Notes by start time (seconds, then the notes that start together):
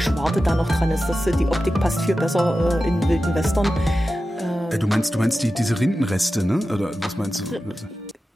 Already playing: A#2 F3 A#3 D4 A4 D5 C#6
0.06 A#1 A3 E5 E6, kick, cross-stick
0.17 closed hi-hat
0.27 D3 F3 D5 D6, clap
0.38 A#1, kick
0.49 A#2 F3 F5 D6 F6, kick, closed hi-hat
0.69 A1 E3 A3 G4 C#5 G5 A5 G6, kick, closed hi-hat
0.91 G3
1.01 F5 F6, closed hi-hat
1.12 G1 A3 C#6
1.23 A1
1.33 A1 C#4, kick, closed hi-hat
1.54 E3 E5 E6, clap, closed hi-hat
1.65 E2
1.75 A2 G3 D5 D6, kick
1.86 closed hi-hat
1.96 E3 E5 E6
2.07 closed hi-hat
2.17 C#3 E3 F5 F6, cross-stick
2.28 closed hi-hat
2.38 A2 E3 E5 C#6 E6, closed hi-hat
2.60 A1 G3
2.70 G5 G6, closed hi-hat
2.81 A3 A5
2.92 A2
3.02 E2 C#4 G5, kick, closed hi-hat
3.23 E3 F5 F6, closed hi-hat
3.44 A1 G3 E5 E6, kick, cross-stick
3.55 closed hi-hat
3.65 C#2 E3 C#5 A5 C#6, clap
3.76 A1, kick
3.87 A1 E3 G5, kick, closed hi-hat
4.08 F3 D4 F4 D5 F5, closed hi-hat
4.39 E4 E5, closed hi-hat
4.71 closed hi-hat
4.92 D4 D5, clap, closed hi-hat
5.14 C#4 C#5
5.24 closed hi-hat
5.34 D4 D5
5.45 closed hi-hat
5.55 F4 F5
5.66 closed hi-hat
5.77 closed hi-hat
6.08 closed hi-hat
6.40 closed hi-hat
6.61 closed hi-hat
6.93 closed hi-hat
7.04 clap
7.25 closed hi-hat
7.46 G3 D4 A#4, closed hi-hat
7.77 closed hi-hat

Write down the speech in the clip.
Schwarte da noch dran ist. Das, die Optik passt viel besser äh, in wilden Western. Äh, du meinst, du meinst die, diese Rindenreste, ne? Oder was meinst du?